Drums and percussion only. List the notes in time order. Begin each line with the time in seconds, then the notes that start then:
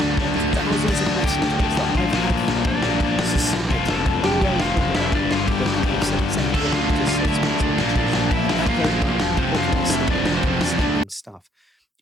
0.17 kick, snare
0.53 kick, snare
0.71 snare
0.88 kick, crash
1.06 snare
1.24 kick, ride
1.42 snare
1.59 kick, ride
1.77 snare
1.95 kick, ride
2.13 snare
2.30 kick, ride
2.48 snare
2.65 kick, ride
2.82 snare
3.00 kick, ride
3.19 snare
3.35 kick, ride
3.53 snare
3.71 kick, ride
3.88 snare
4.06 kick, ride
4.24 snare
4.41 kick, ride
4.60 snare
4.77 kick, ride
4.95 snare
5.12 kick, ride
5.31 snare
5.48 kick, ride
5.66 snare
5.83 kick, ride
6.02 snare
6.19 kick, ride
6.37 snare
6.54 kick, crash
6.72 snare
6.89 kick, ride
7.07 snare
7.25 kick, ride
7.43 snare
7.60 kick, ride
7.78 snare
7.95 kick, ride
8.13 snare
8.31 kick, ride
8.49 snare
8.66 kick, ride
8.84 snare
9.02 kick, ride
9.20 snare
9.37 kick, ride
9.55 snare
9.73 kick, ride
9.90 snare
10.07 kick, ride
10.25 snare
10.43 kick, ride
10.61 snare
10.79 kick, snare